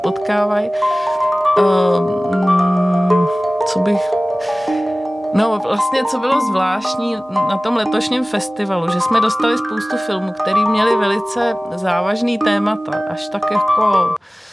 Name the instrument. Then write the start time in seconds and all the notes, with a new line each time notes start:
music box
0.04 G4 G5
0.22 D#5
0.38 D#5
0.57 D#5
0.74 D#5
0.82 C6
0.91 F5
1.07 D#5 A#5
1.20 D#5 C6
1.32 D#6
1.41 D#5
1.45 D6
1.56 G#4 C6
1.74 D#5
1.91 F5
2.08 D#5
2.24 F5
2.33 F6
2.43 G5
2.47 D6
2.59 F5 D#6
2.77 D#5
2.94 F5
3.10 A4 C6
3.27 D#5
3.44 D#5 F5
3.61 A#4 A#5
3.78 D#5
3.95 D#5 G5
4.12 A#4 F5
4.30 D5
4.48 D5 G#5
4.68 D#4 G5
4.86 D#5
5.05 G5
5.24 D#5
5.42 G5
5.60 G#5
5.78 G5 C6
5.96 A#4
6.05 A#5
6.14 G5
6.32 C4 C6
6.85 D#5 G5 D#6
7.36 D#5 G5 C6
7.86 D#4 G5
8.37 C5 G5
8.88 C5 G5 D#6
9.00 C6
9.13 D6
9.26 F6
9.40 D#4 D#6
9.53 F6
9.65 G6
9.77 G#6
9.90 D#5 G5 G6
10.39 D#5 G5 D#6
10.53 D6
10.66 A#5
10.78 C6
10.90 G4 A#5
11.41 D#5 G5
11.91 D#5 G5
12.41 D#4 D#6
12.92 D#5 G5 G6
13.43 D#5 G5 D#6
13.55 C6
13.68 D6
13.81 C6
13.93 A#4 D6